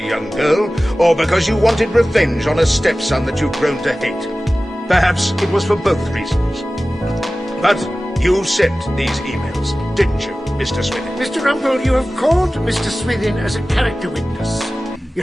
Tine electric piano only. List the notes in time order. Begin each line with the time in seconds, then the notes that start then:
Already playing: A3 B3 C#4 E4 B4
0.31 A3 B3 C#4 E4 F#4
1.47 A3 B3 C#4 E4 G#4
2.15 A3 B3 C#4 E4 G#4
2.62 A3 B3 C#4 E4 G#4
3.31 A3 B3 C#4 E4 B4
4.00 A3 B3 C#4 E4 F#4
5.16 A3 B3 C#4 E4 G#4
5.84 A3 B3 C#4 E4 G#4
6.30 A3 B3 C#4 E4 G#4
7.00 A3 B3 C#4 E4 B4
7.68 A3 B3 C#4 E4 F#4
8.85 A3 B3 C#4 E4 G#4
9.54 A3 B3 C#4 E4 G#4
10.00 A3 B3 C#4 E4 G#4
10.70 A3 B3 C#4 E4 B4
11.38 A3 B3 C#4 E4 F#4
12.54 A3 B3 C#4 E4 G#4
13.23 A3 B3 C#4 E4 G#4
13.69 A3 B3 C#4 E4 G#4
14.39 A3 B3 C#4 E4 B4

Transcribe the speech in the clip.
young girl, or because you wanted revenge on a stepson that you've grown to hate. Perhaps it was for both reasons. But you sent these emails, didn't you, Mr. Swithin? Mr. Rumpole, you have called Mr. Swithin as a character witness. You